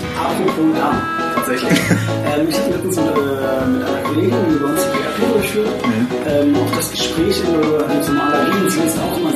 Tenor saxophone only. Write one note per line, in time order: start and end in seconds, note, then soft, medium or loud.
0.03 0.48 B3 medium
0.47 0.74 C#4 medium
0.72 0.89 D#4 loud
0.90 1.63 E4 loud
1.61 2.25 C#4 loud
3.60 4.02 B3 medium
4.04 4.31 C#4 medium
4.30 4.49 D#4 medium
4.48 5.18 E4 loud
5.19 5.79 C#4 loud
7.17 7.63 B3 medium
7.62 7.89 C#4 medium
7.88 8.06 D#4 medium
8.06 8.78 E4 loud
8.77 9.18 C#4 medium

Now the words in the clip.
apropos Darm tatsächlich. ähm, ich hatte letztens mit, äh, mit, einer Kollegin, die bei uns die PRP durchführt, mhm. ähm, auch das Gespräch über die zum Allergien. Sie ist auch immer